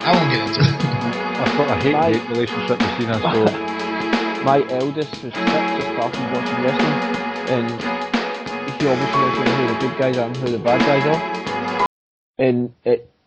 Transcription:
0.00 0.74 F#3 loud
0.00 0.74 A3 medium
0.00 0.75 E4 medium
0.00 0.75 G#4 loud
0.00 closed hi-hat medium
0.13 snare loud
0.13 snare medium
0.13 closed hi-hat medium
0.34 closed hi-hat medium
0.46 0.76 G1 medium
0.46 kick medium
0.46 closed hi-hat medium
0.68 closed hi-hat medium
0.78 1.30 G#1 loud
0.78 2.36 F#3 loud
0.78 2.36 A#3 loud
0.78 2.36 B3 loud
0.78 2.36 G#4 loud
0.78 kick loud
0.78 closed hi-hat loud
1.01 closed hi-hat medium
1.13 closed hi-hat medium
1.35 1.46 A1 medium
1.35 closed hi-hat medium
1.46 snare loud
1.46 snare medium
1.46 closed hi-hat medium
1.68 muted upright bass stroke soft
1.68 closed hi-hat medium
1.81 2.43 G#1 loud
1.81 kick loud
1.81 closed hi-hat medium
2.02 closed hi-hat soft
2.14 closed hi-hat medium
2.35 closed hi-hat medium
2.46 2.77 F#1 medium
2.46 2.78 F#3 medium
2.46 2.78 A#3 medium
2.46 2.78 B3 medium
2.46 2.78 G#4 loud
2.46 closed hi-hat medium
2.68 closed hi-hat medium
2.80 3.11 F#3 medium
2.80 3.11 A#3 medium
2.80 3.11 B3 medium
2.80 3.12 G#4 medium
2.80 snare loud
2.80 snare medium
2.80 closed hi-hat medium
3.01 closed hi-hat medium
3.13 3.43 F1 loud
3.13 3.44 F#3 medium
3.13 3.44 A#3 medium
3.13 3.44 B3 medium
3.13 3.45 G#4 medium
3.13 kick loud
3.13 closed hi-hat medium
3.35 closed hi-hat medium
3.47 3.97 F#1 loud
3.47 5.03 F#3 loud
3.47 5.03 A3 loud
3.47 5.04 E4 loud
3.47 5.04 G#4 loud
3.47 kick loud
3.47 closed hi-hat loud
3.68 closed hi-hat medium
3.79 closed hi-hat medium
4.00 4.12 A1 loud
4.00 kick medium
4.00 closed hi-hat medium
4.13 snare loud
4.13 snare medium
4.13 closed hi-hat medium
4.35 muted upright bass stroke medium
4.35 closed hi-hat medium
4.47 5.10 A1 medium
4.47 kick loud
4.47 closed hi-hat medium
4.69 closed hi-hat soft
4.80 closed hi-hat medium
5.02 closed hi-hat medium
5.13 5.43 F#1 loud
5.13 kick medium
5.13 closed hi-hat medium
5.33 6.08 F#3 loud
5.33 6.08 A3 medium
5.33 6.08 E4 medium
5.33 6.08 G#4 loud
5.33 closed hi-hat medium
5.47 snare loud
5.47 snare medium
5.47 closed hi-hat medium
5.68 closed hi-hat medium
5.80 6.10 G1 medium
5.80 kick loud
5.80 closed hi-hat medium
6.02 closed hi-hat medium
6.12 6.64 G#1 loud
6.12 7.69 F#3 loud
6.12 7.69 A#3 loud
6.12 7.69 B3 loud
6.12 7.69 G#4 loud
6.12 kick loud
6.12 closed hi-hat loud
6.35 closed hi-hat medium
6.46 closed hi-hat medium
6.68 6.79 A1 medium
6.68 closed hi-hat medium
6.79 snare loud
6.79 snare medium
6.79 closed hi-hat medium
7.02 muted upright bass stroke soft
7.02 closed hi-hat medium
7.14 7.76 G#1 loud
7.14 kick loud
7.14 closed hi-hat medium
7.36 closed hi-hat soft
7.47 closed hi-hat medium
7.68 closed hi-hat medium
7.80 8.10 F#1 medium
7.80 8.11 F#3 medium
7.80 8.11 A#3 medium
7.80 8.12 B3 medium
7.80 8.12 G#4 loud
7.80 kick loud
7.80 closed hi-hat medium
8.01 closed hi-hat medium
8.13 8.44 F#3 medium
8.13 8.45 A#3 medium
8.13 8.45 B3 medium
8.13 8.45 G#4 medium
8.13 snare loud
8.13 snare medium
8.13 closed hi-hat medium
8.34 closed hi-hat medium
8.46 8.77 F1 loud
8.46 8.78 F#3 medium
8.46 8.78 A#3 medium
8.46 8.78 B3 medium
8.46 8.78 G#4 medium
8.46 kick loud
8.46 closed hi-hat medium
8.68 closed hi-hat medium
8.80 9.30 F#1 loud
8.80 11.44 E3 medium
8.80 10.37 F#3 loud
8.80 11.44 A3 medium
8.80 10.37 A3 loud
8.80 10.37 E4 loud
8.80 11.86 F#4 medium
8.80 11.86 G#4 medium
8.80 10.37 G#4 loud
8.80 kick loud
8.80 closed hi-hat loud
8.80 crash loud
9.01 closed hi-hat medium
9.13 10.76 C#6 medium
9.13 closed hi-hat medium
9.34 9.45 A1 loud
9.34 kick loud
9.34 closed hi-hat medium
9.46 snare loud
9.46 closed hi-hat loud
9.68 muted upright bass stroke medium
9.68 closed hi-hat medium
9.81 10.43 A1 medium
9.81 kick loud
9.81 closed hi-hat medium
10.02 closed hi-hat soft
10.13 closed hi-hat medium
10.35 closed hi-hat medium
10.46 10.77 F#1 loud
10.46 kick loud
10.46 closed hi-hat medium
10.66 11.41 F#3 loud
10.66 11.41 A3 medium
10.66 11.41 E4 medium
10.66 11.41 G#4 loud
10.66 closed hi-hat medium
10.80 snare loud
10.80 snare medium
10.80 closed hi-hat loud
11.01 closed hi-hat medium
11.13 11.43 G1 loud
11.13 kick loud
11.13 closed hi-hat medium
11.35 closed hi-hat medium
11.45 11.86 G#1 loud
11.45 11.86 B2 medium
11.45 11.86 F#3 loud
11.45 11.86 G#3 medium
11.45 11.86 A#3 loud
11.45 11.86 B3 loud
11.45 11.86 G#4 loud
11.45 kick loud
11.45 closed hi-hat loud
11.68 closed hi-hat medium
11.79 11.86 B5 medium
11.79 closed hi-hat medium

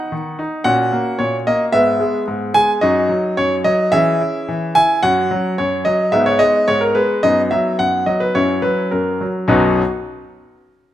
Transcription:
0.00 0.62 B3 soft
0.00 0.11 D#4 medium
0.00 0.62 F#4 soft
0.00 0.39 F#5 medium
0.12 0.38 D#3 soft
0.39 0.65 D#4 medium
0.64 0.92 A#2 medium
0.64 1.70 C#4 soft
0.64 1.69 F#4 soft
0.64 1.19 F#5 medium
0.92 1.19 A#3 medium
1.19 1.46 A#2 soft
1.19 1.35 C#5 medium
1.47 1.73 A#3 soft
1.47 1.63 D#5 medium
1.73 2.00 G#2 medium
1.73 2.79 B3 soft
1.73 2.79 B4 soft
1.73 2.22 E5 loud
2.00 2.27 G#3 medium
2.28 2.55 G#2 soft
2.54 2.82 G#3 medium
2.54 2.71 G#5 loud
2.81 3.09 F#2 medium
2.81 3.89 D#4 soft
2.81 3.89 F#4 soft
2.81 3.37 D#5 medium
3.09 3.37 F#3 soft
3.37 3.65 F#2 soft
3.37 3.54 C#5 medium
3.64 3.92 F#3 soft
3.64 3.90 D#5 medium
3.92 4.20 E3 medium
3.92 4.99 C#4 soft
3.92 4.99 G#4 soft
3.92 4.75 E5 loud
4.21 4.47 E4 medium
4.49 4.75 E3 medium
4.75 5.02 E4 medium
4.75 5.03 G#5 loud
5.03 5.30 F#2 medium
5.03 6.09 C#4 soft
5.03 6.09 F#4 soft
5.03 5.54 F#5 loud
5.31 5.57 F#3 medium
5.58 5.85 F#2 soft
5.58 5.86 C#5 medium
5.85 6.12 F#3 medium
5.85 6.13 D#5 medium
6.12 6.39 G#2 medium
6.12 7.20 B3 soft
6.12 7.20 D#4 soft
6.12 6.26 E5 medium
6.26 6.40 C#5 medium
6.39 6.67 G#3 medium
6.39 6.67 D#5 medium
6.68 6.95 G#2 soft
6.68 6.82 C#5 medium
6.81 6.95 A#4 medium
6.95 7.22 G#3 medium
6.95 7.20 B4 medium
7.23 7.50 F#2 medium
7.23 8.31 B3 soft
7.23 8.31 D#4 soft
7.23 7.40 D#5 medium
7.51 7.79 F#3 soft
7.51 7.76 E5 medium
7.79 8.06 F#2 soft
7.79 8.04 F#5 medium
8.06 8.34 F#3 soft
8.06 8.21 D#5 medium
8.20 8.35 B4 medium
8.35 8.63 F#2 medium
8.35 9.47 C#4 soft
8.35 9.46 E4 soft
8.35 8.61 C#5 medium
8.62 8.91 F#3 soft
8.62 8.89 B4 medium
8.91 9.21 F#2 soft
8.91 9.26 A#4 medium
9.21 9.47 F#3 soft
9.48 9.81 B1 medium
9.48 9.81 F#2 medium
9.48 9.81 F#3 medium
9.48 9.81 B3 medium
9.48 9.81 D#4 medium
9.48 9.81 F#4 medium
9.48 9.81 D#5 medium

